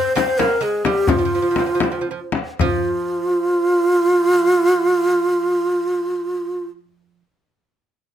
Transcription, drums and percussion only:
0, 0, Header, 1, 3, 480
1, 0, Start_track
1, 0, Tempo, 454545
1, 1142, Time_signature, 6, 3, 24, 8
1, 1142, Tempo, 492207
1, 2102, Tempo, 547445
1, 7433, End_track
2, 0, Start_track
2, 0, Title_t, "Frame drum"
2, 180, Note_on_c, 9, 64, 74
2, 285, Note_off_c, 9, 64, 0
2, 420, Note_on_c, 9, 64, 73
2, 525, Note_off_c, 9, 64, 0
2, 897, Note_on_c, 9, 64, 76
2, 1003, Note_off_c, 9, 64, 0
2, 1147, Note_on_c, 9, 64, 87
2, 1244, Note_off_c, 9, 64, 0
2, 1608, Note_on_c, 9, 64, 69
2, 1706, Note_off_c, 9, 64, 0
2, 1847, Note_on_c, 9, 64, 76
2, 1944, Note_off_c, 9, 64, 0
2, 2327, Note_on_c, 9, 64, 68
2, 2415, Note_off_c, 9, 64, 0
2, 2564, Note_on_c, 9, 64, 78
2, 2652, Note_off_c, 9, 64, 0
2, 7433, End_track
3, 0, Start_track
3, 0, Title_t, "Tombak"
3, 173, Note_on_c, 9, 63, 77
3, 279, Note_off_c, 9, 63, 0
3, 415, Note_on_c, 9, 63, 80
3, 521, Note_off_c, 9, 63, 0
3, 896, Note_on_c, 9, 63, 70
3, 1001, Note_off_c, 9, 63, 0
3, 1134, Note_on_c, 9, 64, 91
3, 1232, Note_off_c, 9, 64, 0
3, 1610, Note_on_c, 9, 63, 67
3, 1707, Note_off_c, 9, 63, 0
3, 1856, Note_on_c, 9, 63, 76
3, 1954, Note_off_c, 9, 63, 0
3, 2102, Note_on_c, 9, 62, 27
3, 2190, Note_off_c, 9, 62, 0
3, 2331, Note_on_c, 9, 63, 67
3, 2419, Note_off_c, 9, 63, 0
3, 2568, Note_on_c, 9, 64, 71
3, 2656, Note_off_c, 9, 64, 0
3, 7433, End_track
0, 0, End_of_file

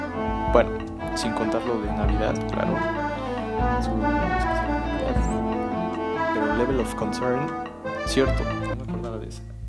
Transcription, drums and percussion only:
0, 0, Header, 1, 2, 480
1, 0, Start_track
1, 0, Tempo, 428266
1, 155, Time_signature, 2, 2, 24, 8
1, 9791, End_track
2, 0, Start_track
2, 0, Title_t, "Bodhran"
2, 157, Note_on_c, 9, 64, 77
2, 270, Note_off_c, 9, 64, 0
2, 638, Note_on_c, 9, 64, 97
2, 750, Note_off_c, 9, 64, 0
2, 896, Note_on_c, 9, 64, 60
2, 1008, Note_off_c, 9, 64, 0
2, 1124, Note_on_c, 9, 64, 78
2, 1236, Note_off_c, 9, 64, 0
2, 1379, Note_on_c, 9, 64, 65
2, 1492, Note_off_c, 9, 64, 0
2, 1598, Note_on_c, 9, 64, 90
2, 1710, Note_off_c, 9, 64, 0
2, 1864, Note_on_c, 9, 64, 69
2, 1977, Note_off_c, 9, 64, 0
2, 2082, Note_on_c, 9, 64, 102
2, 2194, Note_off_c, 9, 64, 0
2, 2340, Note_on_c, 9, 64, 70
2, 2452, Note_off_c, 9, 64, 0
2, 2563, Note_on_c, 9, 64, 95
2, 2675, Note_off_c, 9, 64, 0
2, 2833, Note_on_c, 9, 64, 65
2, 2945, Note_off_c, 9, 64, 0
2, 3053, Note_on_c, 9, 64, 90
2, 3165, Note_off_c, 9, 64, 0
2, 3307, Note_on_c, 9, 64, 59
2, 3420, Note_off_c, 9, 64, 0
2, 3532, Note_on_c, 9, 64, 85
2, 3645, Note_off_c, 9, 64, 0
2, 3784, Note_on_c, 9, 64, 66
2, 3896, Note_off_c, 9, 64, 0
2, 4005, Note_on_c, 9, 64, 82
2, 4117, Note_off_c, 9, 64, 0
2, 4487, Note_on_c, 9, 64, 79
2, 4599, Note_off_c, 9, 64, 0
2, 4740, Note_on_c, 9, 64, 62
2, 4852, Note_off_c, 9, 64, 0
2, 4964, Note_on_c, 9, 64, 67
2, 5076, Note_off_c, 9, 64, 0
2, 5219, Note_on_c, 9, 64, 63
2, 5331, Note_off_c, 9, 64, 0
2, 5437, Note_on_c, 9, 64, 83
2, 5549, Note_off_c, 9, 64, 0
2, 5696, Note_on_c, 9, 64, 60
2, 5808, Note_off_c, 9, 64, 0
2, 5922, Note_on_c, 9, 64, 82
2, 6034, Note_off_c, 9, 64, 0
2, 6191, Note_on_c, 9, 64, 63
2, 6303, Note_off_c, 9, 64, 0
2, 6405, Note_on_c, 9, 64, 90
2, 6517, Note_off_c, 9, 64, 0
2, 6663, Note_on_c, 9, 64, 66
2, 6775, Note_off_c, 9, 64, 0
2, 6882, Note_on_c, 9, 64, 79
2, 6994, Note_off_c, 9, 64, 0
2, 7362, Note_on_c, 9, 64, 97
2, 7474, Note_off_c, 9, 64, 0
2, 7616, Note_on_c, 9, 64, 70
2, 7728, Note_off_c, 9, 64, 0
2, 7842, Note_on_c, 9, 64, 75
2, 7954, Note_off_c, 9, 64, 0
2, 8096, Note_on_c, 9, 64, 60
2, 8208, Note_off_c, 9, 64, 0
2, 8325, Note_on_c, 9, 64, 85
2, 8437, Note_off_c, 9, 64, 0
2, 8582, Note_on_c, 9, 64, 71
2, 8694, Note_off_c, 9, 64, 0
2, 8799, Note_on_c, 9, 64, 83
2, 8911, Note_off_c, 9, 64, 0
2, 9277, Note_on_c, 9, 64, 92
2, 9389, Note_off_c, 9, 64, 0
2, 9532, Note_on_c, 9, 64, 80
2, 9644, Note_off_c, 9, 64, 0
2, 9791, End_track
0, 0, End_of_file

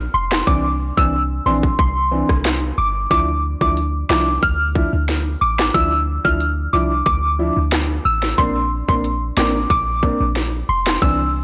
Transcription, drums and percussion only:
0, 0, Header, 1, 2, 480
1, 0, Start_track
1, 0, Key_signature, -1, "minor"
1, 0, Tempo, 659341
1, 342, Time_signature, 4, 2, 24, 8
1, 8326, End_track
2, 0, Start_track
2, 0, Title_t, "Drums"
2, 230, Note_on_c, 9, 38, 107
2, 238, Note_on_c, 9, 39, 86
2, 303, Note_off_c, 9, 38, 0
2, 311, Note_off_c, 9, 39, 0
2, 343, Note_on_c, 9, 36, 117
2, 416, Note_off_c, 9, 36, 0
2, 710, Note_on_c, 9, 36, 92
2, 783, Note_off_c, 9, 36, 0
2, 1189, Note_on_c, 9, 36, 92
2, 1262, Note_off_c, 9, 36, 0
2, 1302, Note_on_c, 9, 36, 96
2, 1375, Note_off_c, 9, 36, 0
2, 1669, Note_on_c, 9, 36, 86
2, 1670, Note_on_c, 9, 37, 93
2, 1742, Note_off_c, 9, 36, 0
2, 1742, Note_off_c, 9, 37, 0
2, 1784, Note_on_c, 9, 38, 115
2, 1792, Note_on_c, 9, 39, 96
2, 1857, Note_off_c, 9, 38, 0
2, 1865, Note_off_c, 9, 39, 0
2, 2263, Note_on_c, 9, 36, 122
2, 2263, Note_on_c, 9, 42, 70
2, 2336, Note_off_c, 9, 36, 0
2, 2336, Note_off_c, 9, 42, 0
2, 2629, Note_on_c, 9, 36, 92
2, 2702, Note_off_c, 9, 36, 0
2, 2745, Note_on_c, 9, 42, 75
2, 2818, Note_off_c, 9, 42, 0
2, 2985, Note_on_c, 9, 38, 118
2, 2993, Note_on_c, 9, 39, 90
2, 3058, Note_off_c, 9, 38, 0
2, 3066, Note_off_c, 9, 39, 0
2, 3222, Note_on_c, 9, 36, 93
2, 3223, Note_on_c, 9, 42, 70
2, 3295, Note_off_c, 9, 36, 0
2, 3296, Note_off_c, 9, 42, 0
2, 3461, Note_on_c, 9, 36, 88
2, 3534, Note_off_c, 9, 36, 0
2, 3704, Note_on_c, 9, 38, 68
2, 3706, Note_on_c, 9, 42, 73
2, 3777, Note_off_c, 9, 38, 0
2, 3779, Note_off_c, 9, 42, 0
2, 4070, Note_on_c, 9, 38, 110
2, 4078, Note_on_c, 9, 39, 87
2, 4143, Note_off_c, 9, 38, 0
2, 4151, Note_off_c, 9, 39, 0
2, 4182, Note_on_c, 9, 36, 120
2, 4182, Note_on_c, 9, 42, 70
2, 4255, Note_off_c, 9, 36, 0
2, 4255, Note_off_c, 9, 42, 0
2, 4549, Note_on_c, 9, 36, 89
2, 4621, Note_off_c, 9, 36, 0
2, 4662, Note_on_c, 9, 42, 76
2, 4735, Note_off_c, 9, 42, 0
2, 5140, Note_on_c, 9, 42, 70
2, 5141, Note_on_c, 9, 36, 98
2, 5212, Note_off_c, 9, 42, 0
2, 5214, Note_off_c, 9, 36, 0
2, 5620, Note_on_c, 9, 38, 114
2, 5623, Note_on_c, 9, 42, 69
2, 5628, Note_on_c, 9, 39, 93
2, 5693, Note_off_c, 9, 38, 0
2, 5696, Note_off_c, 9, 42, 0
2, 5701, Note_off_c, 9, 39, 0
2, 5989, Note_on_c, 9, 38, 64
2, 6061, Note_off_c, 9, 38, 0
2, 6101, Note_on_c, 9, 42, 68
2, 6102, Note_on_c, 9, 36, 123
2, 6173, Note_off_c, 9, 42, 0
2, 6174, Note_off_c, 9, 36, 0
2, 6469, Note_on_c, 9, 36, 92
2, 6541, Note_off_c, 9, 36, 0
2, 6584, Note_on_c, 9, 42, 72
2, 6656, Note_off_c, 9, 42, 0
2, 6824, Note_on_c, 9, 38, 122
2, 6832, Note_on_c, 9, 39, 95
2, 6897, Note_off_c, 9, 38, 0
2, 6905, Note_off_c, 9, 39, 0
2, 7062, Note_on_c, 9, 36, 98
2, 7063, Note_on_c, 9, 42, 71
2, 7135, Note_off_c, 9, 36, 0
2, 7136, Note_off_c, 9, 42, 0
2, 7300, Note_on_c, 9, 36, 84
2, 7373, Note_off_c, 9, 36, 0
2, 7542, Note_on_c, 9, 38, 68
2, 7544, Note_on_c, 9, 42, 72
2, 7615, Note_off_c, 9, 38, 0
2, 7617, Note_off_c, 9, 42, 0
2, 7910, Note_on_c, 9, 38, 107
2, 7918, Note_on_c, 9, 39, 85
2, 7983, Note_off_c, 9, 38, 0
2, 7991, Note_off_c, 9, 39, 0
2, 8022, Note_on_c, 9, 36, 119
2, 8023, Note_on_c, 9, 42, 68
2, 8095, Note_off_c, 9, 36, 0
2, 8095, Note_off_c, 9, 42, 0
2, 8326, End_track
0, 0, End_of_file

